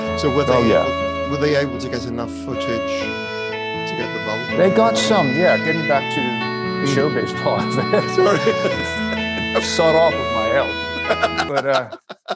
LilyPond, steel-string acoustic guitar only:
\new Staff \with { instrumentName = "Steel-string acoustic guitar" } { \time 6/8 \key a \major \tempo 4. = 42 e,16 gis16 cis'16 e'16 gis16 cis'16 e,16 gis16 cis'16 e'16 gis16 cis'16 | <a, e'>16 a16 b16 e16 e'16 b16 <a, e'>16 a16 b16 e16 e'16 b16 | <b, fis'>16 a16 d'16 fis16 fis'16 d'16 <b, fis'>16 a16 d'16 fis16 fis'16 d'16 | <e, e'>16 a16 b16 e16 e'16 b16 <e, e'>16 gis16 b16 e16 e'16 b16 | }